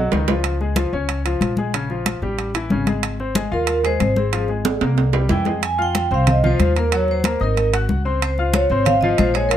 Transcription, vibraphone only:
3.53 A#4
3.86 C5
4.18 G#4
5.31 G5
5.65 G#5
5.82 G5
6.14 F5
6.31 D#5
6.46 C5
6.79 A#4
6.95 C#5
7.11 C5
7.43 A#4
8.23 C5
8.54 C#5
8.85 F5
9.01 D#5
9.18 C5
9.34 C#5
9.49 A#4

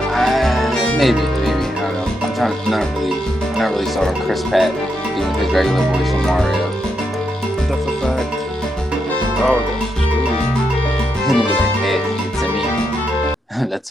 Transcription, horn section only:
0.14 G3 D#4 G4
0.42 A3 F#4 A4
0.74 A#3 G4 A#4
1.03 D#3 C4 D#4
4.77 G3 D4 G4
4.92 G3 D#4 G4
5.22 A3 F#4 A4
5.37 A#3 G4 A#4
5.51 G3 D#4 G4
5.96 G3 D#4 G4
6.40 D4 A#4 D5

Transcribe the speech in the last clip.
I maybe, maybe. I don't know. I'm trying. I'm not really. I'm not really sold on Chris Pratt doing his regular voice from Mario. That's a fact. Oh, that's true. He's gonna be like, "Hey, it's a me. Let's